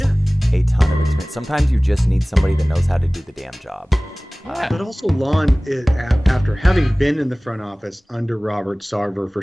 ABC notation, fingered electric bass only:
X:1
M:4/4
L:1/16
Q:"Swing 16ths" 1/4=77
K:Gm
V:1 name="Fingered electric bass" clef=bass
G,,,2 B,,,2 D,,2 z2 C,,2 B,,, z D,,2 F,,,2 | z16 | G,,,2 G,,,2 z12 |]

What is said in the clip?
Yeah. a ton of experience. Sometimes you just need somebody that knows how to do the damn job. Yeah. But also, Lon, it, after having been in the front office under Robert Sarver for